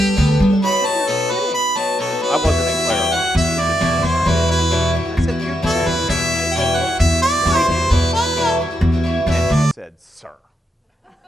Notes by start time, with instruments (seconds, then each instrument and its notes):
Already playing: upright bass G3, twelve-string acoustic guitar G3 B3 D4 A4, harmonica G4
0.16 upright bass D2, twelve-string acoustic guitar G3 B3 D4 A4
0.28 twelve-string acoustic guitar B3 D4 A4
0.39 twelve-string acoustic guitar G3 B3 D4 A4, upright bass G3
0.50 twelve-string acoustic guitar B3 D4 A4
0.62 twelve-string acoustic guitar B2 F#3 B3 D#4 F#4, harmonica B5
0.84 twelve-string acoustic guitar F#3 B3 D#4 F#4, harmonica A5
1.07 twelve-string acoustic guitar B2 F#3 B3 D#4 F#4, harmonica A4
1.30 twelve-string acoustic guitar F#3 B3 D#4 F#4, harmonica B4
1.41 twelve-string acoustic guitar B3 D#4 F#4
1.54 harmonica B5
1.75 twelve-string acoustic guitar F#3 B3 D#4 F#4, harmonica A5
1.99 twelve-string acoustic guitar B2 F#3 B3 D#4 F#4, harmonica A4
2.10 twelve-string acoustic guitar B3 D#4 F#4
2.20 twelve-string acoustic guitar F#3 B3 D#4 F#4, harmonica B4
2.31 twelve-string acoustic guitar B3 D#4 F#4
2.44 twelve-string acoustic guitar E2 B2 E3 G3 E4 F#4, upright bass E2, harmonica E5
2.66 twelve-string acoustic guitar E3 G3 E4 F#4
2.77 twelve-string acoustic guitar E3 G3 E4 F#4
2.88 twelve-string acoustic guitar E2 B2 E3 G3 E4 F#4, harmonica G5
3.12 twelve-string acoustic guitar E3 G3 E4 F#4, harmonica F#5
3.23 twelve-string acoustic guitar E3 G3 E4 F#4
3.35 upright bass E2, harmonica E5
3.46 twelve-string acoustic guitar E3 G3 E4 F#4
3.57 twelve-string acoustic guitar E3 G3 E4 F#4, harmonica D5
3.80 twelve-string acoustic guitar E2 B2 E3 G3 E4 F#4, upright bass E2
4.03 upright bass E2, twelve-string acoustic guitar E3 G3 E4 F#4, harmonica C5
4.14 twelve-string acoustic guitar E3 G3 E4 F#4
4.25 twelve-string acoustic guitar E2 B2 E3 G3 E4 F#4, upright bass E2, harmonica B4
4.47 twelve-string acoustic guitar E3 G3 E4 F#4, harmonica B4
4.58 twelve-string acoustic guitar E3 G3 E4 F#4
4.71 twelve-string acoustic guitar E2 B2 E3 G3 E4 F#4
4.93 twelve-string acoustic guitar E3 G3 E4 F#4
5.05 twelve-string acoustic guitar E3 G3 E4 F#4
5.17 upright bass E2
5.28 twelve-string acoustic guitar E3 G3 E4 F#4
5.40 twelve-string acoustic guitar E3 G3 E4 F#4
5.62 twelve-string acoustic guitar E2 B2 E3 G3 E4 F#4, upright bass E2, harmonica A4
5.85 upright bass E2, twelve-string acoustic guitar E3 G3 E4 F#4, harmonica B4
5.96 twelve-string acoustic guitar E3 G3 E4 F#4
6.08 twelve-string acoustic guitar E2 B2 E3 G3 E4 F#4, upright bass E2, harmonica E5
6.31 twelve-string acoustic guitar E3 G3 E4 F#4
6.43 twelve-string acoustic guitar E3 G3 E4 F#4
6.55 twelve-string acoustic guitar E2 B2 E3 G3 E4 F#4, harmonica G5
6.76 twelve-string acoustic guitar E3 G3 E4, harmonica F#5
6.80 twelve-string acoustic guitar F#4
6.89 twelve-string acoustic guitar E3 G3 E4 F#4
6.99 upright bass E2, harmonica E5
7.11 twelve-string acoustic guitar E3 G3 E4 F#4
7.22 twelve-string acoustic guitar E3 G3 E4 F#4, harmonica D5
7.45 upright bass E2, twelve-string acoustic guitar E2 B2 E3 G3 E4 F#4
7.57 harmonica C5
7.68 upright bass E2, twelve-string acoustic guitar E3 G3 E4 F#4, harmonica C5
7.79 twelve-string acoustic guitar E3 G3 E4 F#4
7.90 twelve-string acoustic guitar E2 B2 E3 G3 E4 F#4, upright bass E2, harmonica B4
8.14 twelve-string acoustic guitar E3 G3 E4 F#4, harmonica B4
8.25 twelve-string acoustic guitar E3 G3 E4 F#4
8.36 twelve-string acoustic guitar E2 B2 E3 G3 E4 F#4
8.59 twelve-string acoustic guitar E3 G3 E4 F#4
8.71 twelve-string acoustic guitar E3 G3 E4 F#4
8.81 upright bass E2
8.92 twelve-string acoustic guitar E3 G3 E4 F#4
9.04 twelve-string acoustic guitar E3 G3 E4 F#4
9.26 upright bass E2, twelve-string acoustic guitar E2 B2 E3 G3 E4 F#4
9.31 harmonica E5
9.49 upright bass D2, twelve-string acoustic guitar E3 A3 D4 F#4
9.53 harmonica D5
9.61 twelve-string acoustic guitar A3 D4 F#4